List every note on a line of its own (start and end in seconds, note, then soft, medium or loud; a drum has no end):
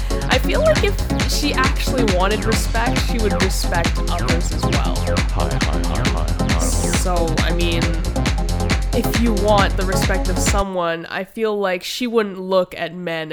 0.10 0.17 F#1 medium
0.10 0.14 F#2 loud
0.10 0.18 F#3 medium
0.10 0.18 A3 medium
0.10 0.18 C#4 medium
0.10 open hi-hat loud
0.21 0.28 F#1 medium
0.21 0.28 C#3 medium
0.21 closed hi-hat medium
0.32 kick loud
0.32 clap loud
0.32 closed hi-hat medium
0.43 0.47 F#3 loud
0.43 0.55 F#3 medium
0.43 0.55 A3 medium
0.43 0.55 C#4 loud
0.43 closed hi-hat medium
0.54 0.61 F#1 loud
0.54 0.67 F#2 medium
0.54 open hi-hat loud
0.66 0.72 F#1 medium
0.66 0.75 C#3 medium
0.66 closed hi-hat medium
0.76 0.86 F#2 medium
0.76 0.84 F#3 medium
0.76 0.84 A3 medium
0.76 0.84 C#4 loud
0.76 kick loud
0.76 clap loud
0.76 closed hi-hat medium
0.88 0.94 F#2 medium
0.88 closed hi-hat medium
0.98 1.05 B1 medium
0.98 1.02 F#2 medium
0.98 open hi-hat loud
1.10 1.16 B1 medium
1.10 1.22 C#3 medium
1.10 1.21 F#3 medium
1.10 1.21 A3 medium
1.10 1.21 C#4 loud
1.10 closed hi-hat medium
1.21 1.27 F#2 medium
1.21 kick loud
1.21 clap loud
1.21 closed hi-hat medium
1.32 1.35 F#3 loud
1.32 1.39 F#3 medium
1.32 1.39 A3 medium
1.32 1.39 C#4 loud
1.32 closed hi-hat medium
1.43 1.50 F#1 loud
1.43 1.66 F#2 medium
1.43 open hi-hat loud
1.54 1.61 F#1 medium
1.54 1.61 F#3 medium
1.54 1.61 A3 medium
1.54 1.61 C#4 medium
1.54 closed hi-hat medium
1.65 1.74 F#1 medium
1.65 kick loud
1.65 clap loud
1.65 open hi-hat medium
1.76 closed hi-hat medium
1.87 1.94 F#1 medium
1.87 1.91 F#2 loud
1.87 1.94 F#3 medium
1.87 1.94 A3 medium
1.87 1.94 C#4 medium
1.87 open hi-hat loud
1.98 2.05 F#1 medium
1.98 2.04 C#3 medium
1.98 2.05 F#3 loud
1.98 2.05 A3 medium
1.98 2.05 C#4 loud
1.98 closed hi-hat medium
2.09 kick loud
2.09 clap loud
2.09 closed hi-hat medium
2.20 2.32 F#3 medium
2.20 2.24 F#3 loud
2.20 2.32 A3 medium
2.20 2.32 C#4 loud
2.20 closed hi-hat medium
2.31 2.38 F#1 medium
2.31 2.44 F#2 medium
2.31 open hi-hat loud
2.42 2.49 F#1 medium
2.42 2.51 C#3 medium
2.42 closed hi-hat medium
2.53 2.62 F2 medium
2.53 2.60 F3 medium
2.53 2.60 G#3 medium
2.53 2.60 C4 loud
2.53 kick loud
2.53 clap loud
2.53 closed hi-hat medium
2.53 crash medium
2.64 2.70 F2 medium
2.64 closed hi-hat medium
2.75 2.82 F1 medium
2.75 2.79 F2 medium
2.75 open hi-hat loud
2.86 2.93 F1 medium
2.86 2.99 C3 medium
2.86 2.98 F3 medium
2.86 2.98 G#3 medium
2.86 2.98 C4 loud
2.86 closed hi-hat medium
2.97 3.03 F2 medium
2.97 kick loud
2.97 clap loud
2.97 closed hi-hat medium
3.08 3.16 F3 medium
3.08 3.12 F3 loud
3.08 3.16 G#3 medium
3.08 3.16 C4 loud
3.08 closed hi-hat medium
3.19 3.26 F1 loud
3.19 3.43 F2 medium
3.19 open hi-hat loud
3.30 3.37 D#1 medium
3.30 3.38 F3 medium
3.30 3.38 G#3 medium
3.30 3.38 C4 medium
3.30 closed hi-hat medium
3.41 3.51 F1 medium
3.41 kick loud
3.41 clap loud
3.41 closed hi-hat medium
3.52 closed hi-hat medium
3.63 3.70 F1 loud
3.63 3.67 F2 loud
3.63 3.71 F3 medium
3.63 3.71 G#3 medium
3.63 3.71 C4 medium
3.63 open hi-hat loud
3.74 3.81 F1 medium
3.74 3.81 C3 medium
3.74 closed hi-hat medium
3.85 kick loud
3.85 clap loud
3.85 closed hi-hat medium
3.97 4.08 F3 medium
3.97 4.00 F3 loud
3.97 4.08 G#3 medium
3.97 4.08 C4 loud
3.97 closed hi-hat medium
4.07 4.14 F1 loud
4.07 4.20 F2 medium
4.07 open hi-hat loud
4.19 4.25 F1 medium
4.19 4.28 C3 medium
4.19 closed hi-hat medium
4.29 4.39 F2 medium
4.29 4.37 F3 medium
4.29 4.37 G#3 medium
4.29 4.37 C4 loud
4.29 kick loud
4.29 clap loud
4.29 closed hi-hat medium
4.41 4.47 F2 medium
4.41 closed hi-hat medium
4.51 4.58 A#1 medium
4.51 4.55 F2 medium
4.51 open hi-hat loud
4.63 4.70 A#1 medium
4.63 4.75 C3 medium
4.63 4.74 F3 medium
4.63 4.74 G#3 medium
4.63 4.74 C4 loud
4.63 closed hi-hat medium
4.74 4.80 F2 medium
4.74 kick loud
4.74 clap loud
4.74 closed hi-hat medium
4.85 4.88 F3 loud
4.85 4.92 F3 medium
4.85 4.92 G#3 medium
4.85 4.92 C4 loud
4.85 closed hi-hat medium
4.96 5.03 F1 medium
4.96 5.19 F2 medium
4.96 open hi-hat loud
5.07 5.14 F1 medium
5.07 5.14 F3 medium
5.07 5.14 G#3 medium
5.07 5.14 C4 medium
5.07 closed hi-hat medium
5.18 5.27 F1 medium
5.18 kick loud
5.18 clap loud
5.18 closed hi-hat medium
5.29 closed hi-hat medium
5.40 5.47 F1 loud
5.40 5.44 F2 loud
5.40 5.47 F3 medium
5.40 5.47 G#3 medium
5.40 5.47 C4 medium
5.40 open hi-hat loud
5.51 5.58 F1 medium
5.51 5.57 C3 medium
5.51 closed hi-hat medium
5.62 kick loud
5.62 clap loud
5.62 closed hi-hat medium
5.73 5.85 F3 medium
5.73 5.77 F3 loud
5.73 5.85 G#3 medium
5.73 5.85 C4 loud
5.73 closed hi-hat medium
5.84 5.91 F1 medium
5.84 5.97 F2 medium
5.84 open hi-hat loud
5.95 6.02 F1 medium
5.95 6.04 C3 medium
5.95 closed hi-hat medium
6.06 6.15 F2 medium
6.06 6.13 F3 loud
6.06 6.13 G#3 medium
6.06 6.13 C4 loud
6.06 kick loud
6.06 clap loud
6.06 closed hi-hat medium
6.17 6.23 F2 medium
6.17 closed hi-hat medium
6.28 6.35 F1 medium
6.28 6.32 F2 medium
6.28 open hi-hat loud
6.39 6.46 F1 medium
6.39 6.52 C3 medium
6.39 6.51 F3 loud
6.39 6.51 G#3 medium
6.39 6.51 C4 loud
6.39 closed hi-hat medium
6.50 6.56 F2 medium
6.50 kick loud
6.50 clap loud
6.50 closed hi-hat medium
6.61 6.65 F3 loud
6.61 6.69 F3 medium
6.61 6.69 G#3 medium
6.61 6.69 C4 loud
6.61 closed hi-hat medium
6.72 6.79 F1 loud
6.72 6.96 F2 medium
6.72 open hi-hat loud
6.83 6.90 D#1 medium
6.83 6.91 F3 medium
6.83 6.91 G#3 medium
6.83 6.91 C4 medium
6.83 closed hi-hat medium
6.94 7.04 F1 medium
6.94 kick loud
6.94 clap loud
6.94 closed hi-hat medium
7.06 closed hi-hat medium
7.16 7.23 F1 loud
7.16 7.20 F2 loud
7.16 7.24 F3 medium
7.16 7.24 G#3 medium
7.16 7.24 C4 medium
7.16 open hi-hat loud
7.27 7.34 F1 medium
7.27 7.34 C3 medium
7.27 closed hi-hat medium
7.38 kick loud
7.38 clap loud
7.38 closed hi-hat medium
7.50 7.61 F3 medium
7.50 7.53 F3 loud
7.50 7.61 G#3 medium
7.50 7.61 C4 loud
7.50 closed hi-hat medium
7.60 7.67 F1 medium
7.60 7.73 F2 medium
7.60 open hi-hat loud
7.72 7.78 F1 medium
7.72 7.81 C3 medium
7.72 closed hi-hat medium
7.82 7.92 F2 medium
7.82 7.90 F3 loud
7.82 7.90 G#3 medium
7.82 7.90 C4 loud
7.82 kick loud
7.82 clap loud
7.82 closed hi-hat medium
7.94 8.00 F2 medium
7.94 closed hi-hat medium
8.04 8.11 A#1 medium
8.04 8.08 F2 medium
8.04 open hi-hat loud
8.16 8.22 A#1 medium
8.16 8.28 C3 medium
8.16 8.27 F3 medium
8.16 8.27 G#3 medium
8.16 8.27 C4 loud
8.16 closed hi-hat medium
8.27 8.33 F2 medium
8.27 kick loud
8.27 clap loud
8.27 closed hi-hat medium
8.38 8.45 F3 medium
8.38 8.41 F3 loud
8.38 8.45 G#3 medium
8.38 8.45 C4 loud
8.38 closed hi-hat medium
8.49 8.55 F1 medium
8.49 8.72 F2 medium
8.49 open hi-hat loud
8.60 8.67 F1 medium
8.60 8.67 F3 medium
8.60 8.67 G#3 medium
8.60 8.67 C4 medium
8.60 closed hi-hat medium
8.71 8.80 F1 medium
8.71 kick loud
8.71 clap loud
8.71 closed hi-hat medium
8.82 closed hi-hat medium
8.93 9.00 F1 loud
8.93 8.96 F2 loud
8.93 9.00 F3 medium
8.93 9.00 G#3 medium
8.93 9.00 C4 medium
8.93 open hi-hat loud
9.04 9.11 F1 medium
9.04 9.10 C3 medium
9.04 9.11 F3 loud
9.04 9.11 G#3 medium
9.04 9.11 C4 loud
9.04 closed hi-hat medium
9.15 kick loud
9.15 clap loud
9.15 closed hi-hat medium
9.26 9.30 F3 loud
9.26 9.38 F3 medium
9.26 9.38 G#3 medium
9.26 9.38 C4 loud
9.26 closed hi-hat medium
9.37 9.44 F1 loud
9.37 9.50 F2 medium
9.37 open hi-hat loud
9.48 9.55 F1 medium
9.48 9.57 C3 medium
9.48 closed hi-hat medium
9.59 9.68 F#2 medium
9.59 9.66 F#3 medium
9.59 9.66 A3 medium
9.59 9.66 C#4 loud
9.59 kick loud
9.59 clap loud
9.59 closed hi-hat medium
9.70 9.76 F#2 medium
9.70 closed hi-hat medium
9.81 9.88 F#1 medium
9.81 9.85 F#2 medium
9.81 open hi-hat loud
9.92 9.99 F#1 medium
9.92 10.05 C#3 medium
9.92 10.04 F#3 medium
9.92 10.04 A3 medium
9.92 10.04 C#4 loud
9.92 closed hi-hat medium
10.03 10.09 F#2 medium
10.03 kick loud
10.03 clap loud
10.03 closed hi-hat medium
10.14 10.18 F#3 loud
10.14 10.21 F#3 medium
10.14 10.21 A3 medium
10.14 10.21 C#4 loud
10.14 closed hi-hat medium
10.25 10.32 F#1 loud
10.25 10.49 F#2 medium
10.25 open hi-hat loud
10.36 10.43 E1 medium
10.36 10.44 F#3 medium
10.36 10.44 A3 medium
10.36 10.44 C#4 medium
10.36 closed hi-hat medium
10.47 10.56 F#1 medium
10.47 kick loud
10.47 clap loud
10.47 closed hi-hat medium
10.58 closed hi-hat medium